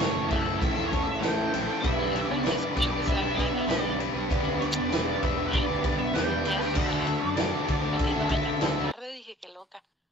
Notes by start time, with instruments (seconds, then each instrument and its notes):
Already playing: picked electric bass F#1, lead electric guitar C#5
0.00 overdriven electric guitar A2 A3 C#4 E4 A4, twelve-string acoustic guitar E3, snare, ride
0.14 overdriven electric guitar C#4 E4 A4
0.29 picked electric bass F#1, overdriven electric guitar A3 C#4 E4 A4, lead electric guitar E5, kick, ride
0.46 overdriven electric guitar C#4 E4 A4
0.58 twelve-string acoustic guitar E3 A3 C#4, lead electric guitar E5, kick
0.62 twelve-string acoustic guitar A4, ride
0.76 picked electric bass E2, overdriven electric guitar C#4 E4 A4
0.86 lead electric guitar C#5
0.91 overdriven electric guitar A3 C#4 E4 A4, kick, ride
1.03 picked electric bass A1, lead electric guitar E5, muted overdriven electric guitar stroke
1.19 overdriven electric guitar A2 A3, lead electric guitar G5
1.23 twelve-string acoustic guitar E3, overdriven electric guitar C#4 E4 A4, snare, ride
1.37 overdriven electric guitar C#4 E4 A4
1.52 picked electric bass A#1, overdriven electric guitar A3 C#4 E4 A4, twelve-string acoustic guitar C#4 A4, muted overdriven electric guitar stroke, ride
1.56 twelve-string acoustic guitar A3
1.64 overdriven electric guitar A4, lead electric guitar G5
1.68 overdriven electric guitar C#4 E4
1.80 picked electric bass B1, overdriven electric guitar B3 D4 G4 B4, lead electric guitar E5, ride
1.84 kick
2.13 overdriven electric guitar B3 D4 G4 B4, ride
2.26 lead electric guitar D5
2.30 picked electric bass C#2, muted overdriven electric guitar stroke
2.45 overdriven electric guitar B3 D4 G4 B4, snare, ride
2.60 overdriven electric guitar D4 G4 B4
2.74 picked electric bass B1, overdriven electric guitar B3 D4 G4 B4, kick, ride
2.90 overdriven electric guitar D4 G4 B4, lead electric guitar D5
3.05 twelve-string acoustic guitar B3 D4 G4 B4, lead electric guitar E5, kick, ride
3.21 picked electric bass B1, overdriven electric guitar D4 G4 B4
3.36 overdriven electric guitar B3 D4 G4, lead electric guitar E5, kick, ride
3.40 overdriven electric guitar B4
3.53 muted overdriven electric guitar stroke
3.67 picked electric bass B1, overdriven electric guitar B3 D4 G4 B4, snare, ride
3.81 overdriven electric guitar G4 B4, lead electric guitar D5
3.85 overdriven electric guitar D4
3.97 overdriven electric guitar B3 D4 G4 B4, twelve-string acoustic guitar D4 G4 B4, muted overdriven electric guitar stroke, ride
4.13 picked electric bass B1, overdriven electric guitar D4 G4 B4
4.28 picked electric bass D2, overdriven electric guitar B3 D4 G4 B4, kick, ride
4.60 overdriven electric guitar B3 D4 G4 B4, lead electric guitar D5, ride
4.76 picked electric bass E1, muted overdriven electric guitar stroke
4.91 overdriven electric guitar B3 D4 G4 B4, snare, ride
5.05 overdriven electric guitar D4 G4 B4
5.21 picked electric bass E1, overdriven electric guitar B3 D4 G4 B4, lead electric guitar E5, kick, ride
5.36 overdriven electric guitar D4 G4 B4
5.46 lead electric guitar B4
5.52 twelve-string acoustic guitar B3 D4 G4 B4, lead electric guitar D5, kick, ride
5.67 picked electric bass D2, overdriven electric guitar D4 G4 B4
5.82 overdriven electric guitar B3 D4 G4 B4, lead electric guitar D5, kick, ride
5.98 picked electric bass B1, lead electric guitar E5, muted overdriven electric guitar stroke
6.12 overdriven electric guitar B3 D4 G4 B4, lead electric guitar G5, ride
6.16 picked electric bass E2, snare
6.28 overdriven electric guitar D4 G4 B4
6.44 picked electric bass D2, overdriven electric guitar B3 D4 G4 B4, twelve-string acoustic guitar G4 B4, muted overdriven electric guitar stroke, ride
6.48 twelve-string acoustic guitar D4
6.59 overdriven electric guitar D4 G4 B4, lead electric guitar G5
6.73 picked electric bass D2, overdriven electric guitar D3 D4 F#4, lead electric guitar E5, kick, crash
6.77 overdriven electric guitar A4
7.05 overdriven electric guitar D3 D4 F#4, twelve-string acoustic guitar A4, ride
7.09 overdriven electric guitar A4
7.19 lead electric guitar D5, muted overdriven electric guitar stroke
7.24 picked electric bass F#2
7.37 overdriven electric guitar D3 D4 F#4 A4, snare, ride
7.52 overdriven electric guitar D4 F#4 A4
7.66 picked electric bass D2, overdriven electric guitar D3 D4 F#4 A4, kick, ride
7.82 overdriven electric guitar D4 F#4 A4, lead electric guitar D5
7.97 twelve-string acoustic guitar D3 D4 F#4 A4, lead electric guitar E5, kick, ride
8.13 picked electric bass D2, overdriven electric guitar D4 F#4 A4
8.29 overdriven electric guitar D3 D4 F#4 A4, lead electric guitar E5, kick, ride
8.44 muted overdriven electric guitar stroke
8.60 picked electric bass D2, overdriven electric guitar D3 D4 F#4 A4, snare, ride
8.75 overdriven electric guitar D4 F#4 A4